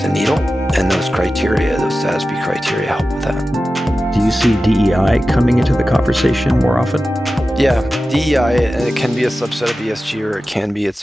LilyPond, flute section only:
\new Staff \with { instrumentName = "Flute section" } { \time 4/4 \key c \dorian \tempo 4 = 137 << { <bes' g''>1~ | <bes' g''>1 | <a' f''>1 | <g' ees''>1~ |
<g' ees''>1 | r1 | } \\ { ees'1 | d'1 | c'1~ | c'1~ |
c'1 | r1 | } >> }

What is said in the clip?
the needle. And those criteria, those SASB criteria help with that. Do you see DEI coming into the conversation more often? Yeah, DEI, and it can be a subset of ESG or it can be its